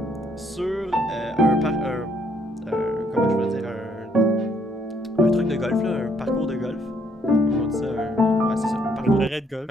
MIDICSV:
0, 0, Header, 1, 2, 480
1, 0, Start_track
1, 0, Key_signature, -1, "minor"
1, 0, Tempo, 898204
1, 734, Time_signature, 2, 2, 24, 8
1, 1701, Tempo, 1001669
1, 2661, Tempo, 1086957
1, 3141, Tempo, 1022147
1, 3621, Tempo, 881057
1, 4698, End_track
2, 0, Start_track
2, 0, Title_t, "Upright piano"
2, 0, Program_c, 0, 0
2, 0, Control_c, 0, 64, 127
2, 0, Note_on_c, 0, 37, 28
2, 0, Note_on_c, 0, 52, 26
2, 0, Note_on_c, 0, 57, 25
2, 0, Note_on_c, 0, 64, 24
2, 0, Note_on_c, 0, 73, 52
2, 494, Note_off_c, 0, 73, 0
2, 495, Note_on_c, 0, 81, 54
2, 716, Note_off_c, 0, 37, 0
2, 716, Note_off_c, 0, 52, 0
2, 717, Note_off_c, 0, 57, 0
2, 717, Note_off_c, 0, 64, 0
2, 735, Note_off_c, 0, 81, 0
2, 737, Note_on_c, 0, 38, 33
2, 740, Note_on_c, 0, 53, 27
2, 740, Note_on_c, 0, 62, 26
2, 741, Note_on_c, 0, 57, 25
2, 741, Note_on_c, 0, 79, 53
2, 742, Control_c, 0, 64, 0
2, 843, Control_c, 0, 64, 127
2, 1454, Note_on_c, 0, 69, 52
2, 1459, Note_off_c, 0, 79, 0
2, 1680, Note_off_c, 0, 38, 0
2, 1681, Note_off_c, 0, 53, 0
2, 1681, Note_off_c, 0, 57, 0
2, 1681, Note_off_c, 0, 62, 0
2, 1691, Note_on_c, 0, 70, 55
2, 1695, Note_on_c, 0, 43, 33
2, 1695, Note_on_c, 0, 58, 27
2, 1697, Note_on_c, 0, 64, 28
2, 1699, Note_off_c, 0, 69, 0
2, 1699, Note_on_c, 0, 55, 27
2, 1707, Control_c, 0, 64, 0
2, 1804, Control_c, 0, 64, 127
2, 2152, Note_off_c, 0, 43, 0
2, 2152, Note_off_c, 0, 58, 0
2, 2153, Note_off_c, 0, 64, 0
2, 2154, Note_off_c, 0, 55, 0
2, 2162, Note_on_c, 0, 45, 33
2, 2164, Note_on_c, 0, 73, 52
2, 2165, Note_off_c, 0, 70, 0
2, 2166, Note_on_c, 0, 55, 26
2, 2167, Note_on_c, 0, 64, 27
2, 2168, Note_on_c, 0, 57, 27
2, 2176, Control_c, 0, 64, 0
2, 2265, Control_c, 0, 64, 127
2, 2641, Note_off_c, 0, 45, 0
2, 2643, Note_off_c, 0, 55, 0
2, 2644, Note_off_c, 0, 57, 0
2, 2644, Note_off_c, 0, 64, 0
2, 2656, Note_on_c, 0, 38, 27
2, 2657, Note_off_c, 0, 73, 0
2, 2659, Note_on_c, 0, 53, 23
2, 2660, Note_on_c, 0, 65, 23
2, 2660, Note_on_c, 0, 74, 41
2, 2662, Note_on_c, 0, 57, 22
2, 2669, Control_c, 0, 64, 0
2, 2763, Control_c, 0, 64, 127
2, 2885, Note_off_c, 0, 57, 0
2, 2892, Note_on_c, 0, 57, 40
2, 3136, Note_off_c, 0, 57, 0
2, 3140, Note_off_c, 0, 74, 0
2, 3141, Note_on_c, 0, 60, 52
2, 3588, Note_off_c, 0, 60, 0
2, 3594, Note_on_c, 0, 64, 32
2, 3599, Note_off_c, 0, 38, 0
2, 3600, Note_off_c, 0, 53, 0
2, 3601, Note_off_c, 0, 65, 0
2, 3614, Note_on_c, 0, 62, 47
2, 3622, Note_on_c, 0, 38, 34
2, 3623, Note_off_c, 0, 64, 0
2, 3628, Control_c, 0, 64, 0
2, 3720, Control_c, 0, 64, 127
2, 3745, Note_on_c, 0, 45, 29
2, 3861, Note_on_c, 0, 69, 28
2, 3936, Note_off_c, 0, 45, 0
2, 3989, Note_on_c, 0, 77, 32
2, 4055, Note_off_c, 0, 69, 0
2, 4100, Note_off_c, 0, 62, 0
2, 4101, Note_on_c, 0, 57, 54
2, 4107, Note_on_c, 0, 81, 34
2, 4179, Note_off_c, 0, 77, 0
2, 4224, Note_on_c, 0, 86, 30
2, 4299, Note_off_c, 0, 81, 0
2, 4351, Note_on_c, 0, 81, 32
2, 4417, Note_off_c, 0, 86, 0
2, 4465, Note_on_c, 0, 77, 32
2, 4538, Note_off_c, 0, 81, 0
2, 4562, Note_off_c, 0, 38, 0
2, 4581, Note_off_c, 0, 57, 0
2, 4582, Note_off_c, 0, 77, 0
2, 4585, Note_on_c, 0, 55, 51
2, 4591, Note_on_c, 0, 37, 37
2, 4593, Control_c, 0, 64, 0
2, 4682, Control_c, 0, 64, 127
2, 4698, Note_off_c, 0, 37, 0
2, 4698, Note_off_c, 0, 55, 0
2, 4698, End_track
0, 0, End_of_file